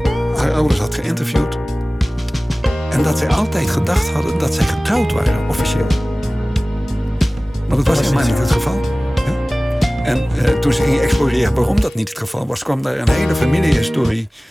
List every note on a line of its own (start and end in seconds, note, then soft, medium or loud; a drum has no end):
0.04 0.32 A#1 medium
0.04 0.99 A#2 medium
0.04 1.09 A#3 medium
0.04 1.09 D4 medium
0.04 1.10 G4 medium
0.04 1.10 A#4 medium
0.04 0.73 A#4 medium
0.04 kick medium
0.04 closed hi-hat medium
0.38 0.65 A#1 medium
0.38 closed hi-hat medium
0.70 0.97 A#1 medium
0.70 1.00 G#4 medium
0.70 kick loud
0.70 snare medium
0.70 closed hi-hat medium
1.03 1.30 A#2 medium
1.03 closed hi-hat medium
1.34 1.62 A#1 loud
1.34 2.39 A#3 medium
1.34 2.39 D4 medium
1.34 2.40 G4 medium
1.34 2.40 A#4 medium
1.34 kick medium
1.34 closed hi-hat medium
1.68 1.95 A#1 medium
1.68 closed hi-hat medium
2.01 2.28 A#1 medium
2.01 kick loud
2.01 snare medium
2.17 snare soft
2.33 2.60 A#1 medium
2.33 snare medium
2.50 snare medium
2.64 2.93 D#2 medium
2.64 3.60 D#3 medium
2.64 5.24 D#3 medium
2.64 2.92 A#3 medium
2.64 2.92 D#4 medium
2.64 5.24 D#4 medium
2.64 2.92 G4 medium
2.64 7.83 A#4 medium
2.64 2.92 A#4 medium
2.64 3.30 C5 medium
2.64 kick medium
2.64 crash medium
2.98 3.25 D#2 medium
2.98 4.02 A#3 medium
2.98 4.03 D#4 medium
2.98 4.03 G4 medium
2.98 4.03 A#4 medium
2.98 closed hi-hat medium
3.30 3.58 D#2 medium
3.30 3.95 A#4 medium
3.30 kick medium
3.30 snare medium
3.30 closed hi-hat medium
3.64 3.91 F2 medium
3.64 closed hi-hat medium
3.64 floor tom soft
3.96 4.23 D#2 medium
3.96 4.62 A#4 medium
3.96 kick medium
3.96 closed hi-hat medium
4.29 4.55 D#2 medium
4.29 closed hi-hat medium
4.61 4.88 D#2 medium
4.61 4.95 G4 medium
4.61 kick loud
4.61 snare loud
4.61 closed hi-hat medium
4.78 floor tom medium
4.94 5.21 D#2 medium
4.94 6.86 G#4 medium
4.94 closed hi-hat medium
5.10 floor tom medium
5.26 5.53 G#1 loud
5.26 6.20 G#2 medium
5.26 7.85 G#3 medium
5.26 5.53 B3 medium
5.26 7.85 B3 medium
5.26 5.53 D#4 medium
5.26 5.53 G#4 medium
5.26 5.53 A#4 medium
5.26 kick medium
5.26 closed hi-hat medium
5.58 5.86 G#1 medium
5.58 6.63 B3 medium
5.58 6.63 D#4 medium
5.58 6.63 G#4 medium
5.58 6.64 A#4 medium
5.58 closed hi-hat medium
5.58 floor tom medium
5.90 6.18 G#1 medium
5.90 kick loud
5.90 snare loud
5.90 closed hi-hat medium
6.23 6.51 A#1 medium
6.23 closed hi-hat medium
6.23 floor tom soft
6.56 6.83 G#1 loud
6.56 kick medium
6.56 closed hi-hat medium
6.88 7.16 G#1 medium
6.88 closed hi-hat medium
7.21 7.48 G#1 medium
7.21 kick loud
7.21 snare loud
7.21 closed hi-hat loud
7.37 floor tom medium
7.54 7.81 G#1 medium
7.54 closed hi-hat medium
7.71 floor tom medium
7.85 8.13 A#1 medium
7.85 8.81 A#2 medium
7.85 11.74 D3 medium
7.85 10.46 A#3 medium
7.85 8.13 C4 medium
7.85 10.46 C4 medium
7.85 8.13 D4 medium
7.85 8.13 F4 medium
7.85 8.14 A#4 medium
7.85 8.48 C5 loud
7.85 kick loud
7.85 closed hi-hat medium
8.18 8.46 A#1 medium
8.18 9.23 C4 medium
8.18 9.24 D4 medium
8.18 9.24 F4 medium
8.18 9.24 C5 medium
8.18 closed hi-hat medium
8.18 floor tom medium
8.50 8.85 A#1 medium
8.50 9.17 A#4 medium
8.50 kick loud
8.50 snare medium
8.50 closed hi-hat medium
8.84 9.11 C2 medium
8.84 closed hi-hat medium
8.84 floor tom medium
9.17 9.44 A#1 medium
9.17 9.48 C5 medium
9.17 kick medium
9.17 closed hi-hat medium
9.49 9.77 A#1 medium
9.49 9.81 D5 medium
9.49 closed hi-hat medium
9.81 10.09 A#1 loud
9.81 10.13 F5 medium
9.81 kick loud
9.81 snare loud
9.81 closed hi-hat loud
9.98 floor tom medium
10.15 10.42 A#1 medium
10.15 10.24 C5 medium
10.15 closed hi-hat medium
10.31 floor tom medium
10.47 10.74 A#1 loud
10.47 11.41 A#2 medium
10.47 11.77 G3 medium
10.47 10.73 A#3 medium
10.47 11.77 A#3 medium
10.47 10.73 D4 medium
10.47 10.74 G4 medium
10.47 12.39 A#4 medium
10.47 10.74 A#4 medium
10.47 kick loud
10.47 closed hi-hat medium
10.79 11.06 A#1 medium
10.79 11.78 A#3 medium
10.79 11.78 D4 medium
10.79 11.78 G4 medium
10.79 11.78 A#4 medium
10.79 closed hi-hat medium
10.79 floor tom medium
11.12 11.39 A#1 medium
11.12 kick loud
11.12 snare loud
11.12 closed hi-hat medium
11.45 11.71 C2 medium
11.45 closed hi-hat medium
11.45 floor tom medium
11.78 kick medium
11.78 crash medium
13.07 13.34 D#2 loud
13.07 14.13 D#3 medium
13.07 14.01 D#3 medium
13.07 14.13 G3 medium
13.07 14.13 A#3 medium
13.07 14.12 A#3 medium
13.07 14.12 D#4 medium
13.07 14.12 G4 medium
13.07 14.12 A#4 medium
13.07 kick loud
13.07 crash medium
13.40 13.80 D#2 loud
13.40 13.71 G4 medium
13.40 closed hi-hat medium
13.72 14.13 A#4 medium
13.72 kick loud
13.72 snare medium
13.72 closed hi-hat medium
14.05 14.13 D#2 medium
14.05 closed hi-hat medium
14.05 floor tom medium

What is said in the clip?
haar ouders had geïnterviewd. En dat zij altijd gedacht hadden dat zij getrouwd waren, officieel. Maar dat was, Was helemaal niet het geval. Ja? En eh, toen ze ging exploreren waarom dat niet het geval was, kwam daar een hele familiehistorie